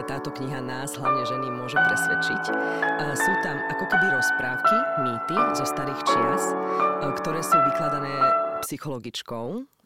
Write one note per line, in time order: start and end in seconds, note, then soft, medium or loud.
0.00 1.77 D2 soft
0.00 1.72 A3 soft
0.00 1.72 D4 soft
0.00 1.72 F#4 soft
0.00 1.72 A4 soft
0.00 1.77 B4 medium
0.00 1.01 C#5 soft
0.00 1.78 B5 medium
0.00 1.05 C#6 medium
1.05 1.72 D5 medium
1.05 1.75 D6 medium
1.76 2.45 A1 soft
1.76 2.79 F#5 medium
1.76 2.83 F#6 medium
2.47 5.33 A3 soft
2.47 5.33 C#4 soft
2.47 5.33 E4 soft
2.47 5.34 B4 soft
2.82 3.17 G#5 medium
2.82 3.19 G#6 medium
3.20 3.89 A5 medium
3.20 3.93 A6 medium
3.92 4.61 F#5 medium
3.92 4.64 F#6 medium
4.64 5.33 E5 medium
4.64 5.36 E6 medium
5.37 6.06 D2 soft
5.37 6.04 D5 medium
5.37 6.07 D6 medium
6.07 8.67 F#3 soft
6.07 8.67 C#4 soft
6.07 8.67 E4 soft
6.07 8.67 A4 soft
6.07 6.77 C#5 medium
6.07 6.80 C#6 medium
6.80 7.48 D5 medium
6.80 7.52 D6 medium
7.52 8.18 E5 medium
7.52 8.19 E6 medium
8.21 8.67 E5 medium
8.21 8.67 E6 medium